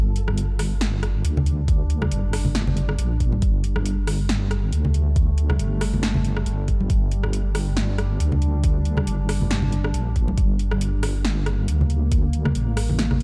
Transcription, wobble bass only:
Already playing: G1
1.25 D2
2.12 G1
2.99 A#1
3.42 G1
4.73 D2
5.60 G1
6.46 G1
6.90 G1
8.20 D2
9.07 G1
9.94 A#1
10.38 G1
11.68 D2
12.55 A1

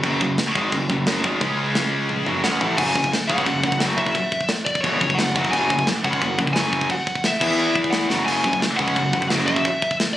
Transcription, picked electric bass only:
0.03 F#1
0.21 F#1
0.55 G#1
0.73 F#1
0.89 F#1
1.06 F#1
1.24 G#1
1.41 C#2
2.27 F#1
2.43 C#2
2.61 A1
2.78 F#1
2.96 F#1
3.12 muted picked electric bass stroke
3.29 C#2
3.47 F#1
3.63 F#1
3.80 F#1
4.84 E1
5.01 F#1
5.18 F#1
5.35 F#1
5.53 F#1
5.70 F#1
5.88 muted picked electric bass stroke
6.04 C#2
6.21 F#1
6.39 F#1
6.56 F#1
7.41 E2
8.10 F#1
8.27 F#1
8.44 F#1
8.62 muted picked electric bass stroke
8.79 C#2
8.97 F#1
9.13 F#1
9.31 F#1

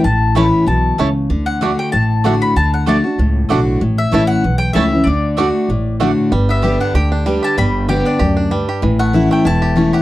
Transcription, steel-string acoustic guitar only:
0.04 A2
0.35 E3 A3 C#4 E4
0.67 B2
0.98 C#3
1.30 D3
1.61 D3 A3 D4 F#4
1.93 A2
2.24 D3 A3 D4 F#4
2.56 D3
2.87 D3 A3 D4 F#4
3.04 D4 F#4
3.19 A2
3.50 D3 A3 D4 F#4
3.81 A2
4.12 E3 A3 C#4 E4
4.44 E2
4.75 E3 A3 C#4 E4
4.92 C#4 E4
5.07 D3
5.37 D3 A3 D4 F#4
5.70 A2
6.00 D3 A3 D4 F#4
6.32 G2
6.62 D3 G3 B3 G4
6.95 D3
7.26 D3 G3 B3 G4
7.58 G2
7.88 D3 G3 B3 G4
8.20 F#2
8.51 G2
8.82 A2
9.13 E3 A3 C#4 E4
9.45 E2
9.76 E3 A3 C#4 E4

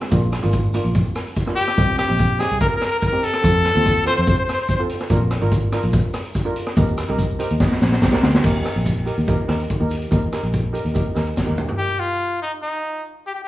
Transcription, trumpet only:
1.56 G4
1.99 G4
2.40 G#4
2.61 A#4
2.69 A#4
2.76 A#4
2.85 A#4
2.91 A#4
2.99 A#4
3.07 A#4
3.24 A4
4.07 C5
4.16 C5
4.22 C5
4.29 C5
4.38 C5
4.45 C5
4.53 C5
4.62 C5
4.69 C5
4.76 C5
11.78 G4
12.00 F4
12.42 D#4
12.63 D#4
13.27 G4
13.35 G4
13.44 G4

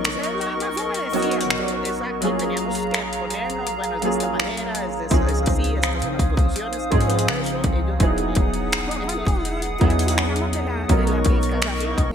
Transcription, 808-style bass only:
5.11 C#2
5.47 C#2
6.02 C#3
6.19 C#2
6.92 G#2
7.28 C#3
7.64 C#2
8.00 E1
8.37 E1
9.27 E1
9.81 E2
10.90 B1
11.26 B1
11.98 B1

